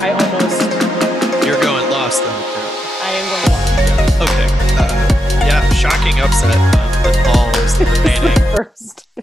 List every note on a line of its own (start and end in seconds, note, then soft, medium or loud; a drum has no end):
0.00 0.17 C#3 medium
0.00 0.17 F#3 medium
0.00 0.22 F#3 medium
0.00 0.17 A#3 medium
0.00 0.21 C#4 medium
0.00 0.21 F4 medium
0.00 1.79 F4 medium
0.00 0.17 F#4 medium
0.00 0.18 A#4 medium
0.00 0.22 A#4 loud
0.00 0.17 F5 medium
0.00 0.18 G#5 medium
0.00 0.13 A#5 medium
0.00 riser medium
0.19 1.81 D#3 medium
0.19 0.48 F3 medium
0.19 1.82 G#3 medium
0.19 0.48 C4 medium
0.19 1.81 C4 medium
0.19 0.48 D#4 medium
0.19 0.48 F4 medium
0.19 0.49 G#4 medium
0.19 0.48 C5 medium
0.19 0.48 D#5 medium
0.19 0.45 D#5 medium
0.19 0.48 G#5 medium
0.19 snare medium
0.19 closed hi-hat medium
0.40 snare medium
0.40 closed hi-hat medium
0.49 0.99 F3 medium
0.49 0.69 F3 medium
0.49 1.00 C4 medium
0.49 1.00 D#4 medium
0.49 0.69 F4 medium
0.49 0.69 C5 medium
0.49 0.68 C5 medium
0.49 0.69 D#5 medium
0.49 0.69 A#5 medium
0.53 1.01 G#4 medium
0.60 snare medium
0.60 closed hi-hat medium
0.71 0.99 F3 medium
0.71 0.99 F4 medium
0.71 0.96 C5 medium
0.71 0.99 C5 medium
0.71 0.99 D#5 medium
0.71 0.99 A#5 medium
0.81 snare medium
0.81 closed hi-hat medium
1.00 1.29 F3 medium
1.00 1.30 F3 medium
1.00 1.30 C4 medium
1.00 1.30 D#4 medium
1.00 1.30 F4 medium
1.00 1.30 G#4 medium
1.00 1.30 C5 medium
1.00 1.30 D#5 medium
1.00 1.27 D#5 medium
1.00 1.30 G#5 loud
1.00 snare medium
1.00 closed hi-hat medium
1.22 snare medium
1.22 closed hi-hat medium
1.31 1.81 F3 medium
1.31 1.50 F3 medium
1.31 1.81 C4 medium
1.31 1.82 D#4 medium
1.31 1.50 F4 medium
1.31 1.83 G#4 medium
1.31 1.49 C5 medium
1.31 1.50 C5 medium
1.31 1.51 D#5 medium
1.31 1.50 A#5 loud
1.42 snare medium
1.42 closed hi-hat medium
1.53 1.81 F3 medium
1.53 1.81 F4 medium
1.53 1.78 C5 medium
1.53 1.81 C5 medium
1.53 1.81 D#5 medium
1.53 1.81 A#5 loud
1.63 snare medium
1.63 closed hi-hat medium
1.82 2.11 F3 medium
1.82 2.12 C4 medium
1.82 2.12 D#4 medium
1.82 2.12 G#4 loud
2.12 2.21 F3 medium
2.12 2.22 C4 medium
2.12 2.23 D#4 medium
2.16 2.23 G#4 medium
2.23 2.52 F3 medium
2.23 2.52 C4 medium
2.23 2.53 D#4 medium
2.23 2.53 G#4 medium
2.53 2.62 F3 medium
2.53 2.63 C4 medium
2.53 2.64 D#4 medium
2.53 2.64 G#4 medium
2.64 2.83 F3 medium
2.64 2.83 C4 medium
2.64 2.84 D#4 medium
2.64 2.84 G#4 loud
2.64 reverse cymbal medium
2.84 3.03 F3 medium
2.84 3.04 C4 medium
2.84 3.04 D#4 medium
2.84 3.04 G#4 loud
3.05 3.24 F3 medium
3.05 3.24 C4 medium
3.05 3.25 D#4 medium
3.05 3.25 G#4 medium
3.25 3.44 F3 medium
3.25 3.45 C4 medium
3.25 3.45 D#4 medium
3.25 3.45 G#4 loud
3.46 3.75 F#1 loud
3.46 3.75 F#3 medium
3.46 3.75 F#4 medium
3.46 3.75 A#4 medium
3.46 3.75 F5 medium
3.46 3.72 F5 medium
3.46 3.75 G#5 loud
3.46 3.75 G#6 loud
3.46 kick loud
3.46 closed hi-hat medium
3.46 crash loud
3.46 sub drop medium
3.67 closed hi-hat medium
3.78 3.96 F#1 medium
3.78 3.95 F#3 loud
3.78 3.95 F#4 medium
3.78 3.95 A#4 medium
3.78 3.94 C#5 medium
3.78 3.95 F5 medium
3.78 3.95 A#5 loud
3.78 3.95 A#6 loud
3.87 closed hi-hat medium
3.98 4.26 F#1 loud
3.98 4.26 F#3 medium
3.98 4.26 F#4 medium
3.98 4.26 A#4 medium
3.98 4.23 D#5 medium
3.98 4.26 F5 medium
3.98 4.26 A#5 loud
3.98 4.26 A#6 loud
4.08 kick loud
4.08 open hi-hat loud
4.28 4.57 F#1 loud
4.28 4.42 F#3 medium
4.28 4.42 F#4 medium
4.28 4.42 A#4 medium
4.28 4.45 C5 medium
4.28 4.42 F5 medium
4.28 4.42 G#5 medium
4.28 4.42 G#6 medium
4.28 clap loud
4.28 closed hi-hat medium
4.48 closed hi-hat medium
4.59 4.77 F#1 medium
4.59 4.77 F#3 medium
4.59 4.77 F#4 medium
4.59 4.77 A#4 medium
4.59 4.77 F5 medium
4.59 4.77 A#5 loud
4.59 4.77 A#6 loud
4.69 closed hi-hat medium
4.80 4.87 F#1 loud
4.80 4.87 F#3 medium
4.80 4.87 F#4 medium
4.80 4.87 A#4 medium
4.80 4.87 F5 medium
4.80 5.04 F5 medium
4.80 4.87 C#6 loud
4.80 4.87 C#7 loud
4.80 kick medium
4.89 5.08 F#1 loud
4.89 5.07 F#3 medium
4.89 5.07 F#4 medium
4.89 5.07 A#4 medium
4.89 5.07 F5 medium
4.89 5.07 G#5 loud
4.89 5.07 G#6 medium
4.89 closed hi-hat medium
5.10 5.39 F#1 loud
5.10 5.38 F#3 loud
5.10 5.38 F#4 medium
5.10 5.35 C#5 medium
5.10 5.38 F5 medium
5.10 5.38 G#6 loud
5.10 kick loud
5.10 closed hi-hat medium
5.30 closed hi-hat medium
5.41 5.59 F#1 loud
5.41 5.59 F#3 medium
5.41 5.59 F#4 medium
5.41 5.59 A#4 medium
5.41 5.59 F5 medium
5.41 5.65 F5 loud
5.41 5.59 A#5 loud
5.41 5.59 A#6 loud
5.50 closed hi-hat medium
5.61 5.89 F#1 loud
5.61 5.89 F#3 medium
5.61 5.89 F#4 medium
5.61 5.89 A#4 medium
5.61 5.89 F5 medium
5.61 5.89 A#5 loud
5.61 5.89 A#6 loud
5.71 kick medium
5.71 open hi-hat loud
5.91 6.20 F#1 loud
5.91 6.05 F#3 medium
5.91 6.05 F#4 medium
5.91 6.05 A#4 medium
5.91 6.05 F5 medium
5.91 6.05 G#5 medium
5.91 6.05 G#6 medium
5.91 clap loud
5.91 closed hi-hat medium
6.02 6.27 A#5 loud
6.12 closed hi-hat medium
6.22 6.41 F#1 medium
6.22 6.40 F#3 medium
6.22 6.40 F#4 medium
6.22 6.40 A#4 medium
6.22 6.40 F5 medium
6.22 6.40 A#5 loud
6.22 6.40 A#6 loud
6.32 6.66 A#5 medium
6.32 closed hi-hat medium
6.43 6.51 F#2 loud
6.43 6.50 F#3 medium
6.43 6.50 F#4 medium
6.43 6.50 A#4 medium
6.43 6.50 F5 medium
6.43 6.50 C#6 medium
6.43 6.50 C#7 loud
6.53 6.71 F#2 loud
6.53 6.71 F#3 medium
6.53 6.71 F#4 medium
6.53 6.71 A#4 medium
6.53 6.71 F5 medium
6.53 6.71 G#5 medium
6.53 6.71 G#6 loud
6.53 closed hi-hat medium
6.73 7.02 F1 loud
6.73 7.02 F3 medium
6.73 7.02 F4 medium
6.73 7.02 C5 medium
6.73 6.98 D#5 loud
6.73 7.02 G#5 loud
6.73 7.02 G#6 loud
6.73 kick loud
6.73 closed hi-hat medium
6.93 closed hi-hat medium
7.04 7.22 F1 loud
7.04 7.22 F3 medium
7.04 7.22 F4 medium
7.04 7.22 C5 medium
7.04 7.21 C5 medium
7.04 7.22 D#5 medium
7.04 7.22 A#5 loud
7.04 7.22 A#6 loud
7.14 closed hi-hat medium
7.24 7.53 F1 loud
7.24 7.52 F3 medium
7.24 7.52 F4 medium
7.24 7.49 C5 medium
7.24 7.52 C5 medium
7.24 7.52 D#5 medium
7.24 7.52 A#5 loud
7.24 7.52 A#6 loud
7.34 kick loud
7.34 open hi-hat medium
7.54 7.84 F1 medium
7.54 7.68 F3 medium
7.54 7.68 F4 medium
7.54 7.71 A#4 medium
7.54 7.68 C5 medium
7.54 7.68 D#5 medium
7.54 7.68 G#5 medium
7.54 7.68 G#6 medium
7.54 clap loud
7.54 closed hi-hat medium
7.75 closed hi-hat medium
7.86 8.04 F1 medium
7.86 8.04 F3 medium
7.86 8.04 F4 medium
7.86 8.04 C5 medium
7.86 8.04 D#5 medium
7.86 8.04 A#5 loud
7.86 8.04 A#6 loud
7.95 closed hi-hat medium
8.06 8.14 F1 loud
8.06 8.13 C5 medium
8.06 8.13 D#5 medium
8.06 8.31 D#5 loud
8.06 8.13 C6 loud
8.06 8.13 C7 loud
8.06 kick medium
8.16 8.34 F1 medium
8.16 8.34 F3 medium
8.16 8.34 F4 medium
8.16 8.34 C5 medium
8.16 8.34 D#5 medium
8.16 8.34 G#5 medium
8.16 8.34 G#6 medium
8.16 closed hi-hat medium
8.36 8.57 F1 loud
8.36 8.57 F3 loud
8.36 8.57 C5 medium
8.36 8.57 G#6 loud
8.36 kick loud
8.36 closed hi-hat medium